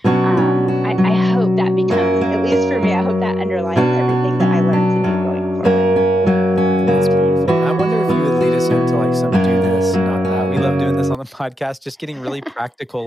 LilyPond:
\new Staff \with { instrumentName = "Steel-string acoustic guitar" } { \time 6/8 \key b \minor \tempo 4. = 65 << { <fis cis' d' fis'>8 cis'8 fis'2 | <fis ais cis' ais'>8 ais8 ais'2 | <cis' d' fis'>8 d'8 cis'8 d'8 cis'4 | <ais cis' ais'>8 cis'8 ais8 cis'8 ais4 |
<e' fis'>8 fis'8 e'8 fis'8 e'4 | <ais cis' ais'>8 cis'8 ais8 cis'8 ais4 | } \\ { b,4. fis4. | fis,4. fis4. | b,4 fis4 fis,4 | fis,4 fis4 cis4 |
e4 b4 b,4 | fis,4 fis4 cis4 | } >> }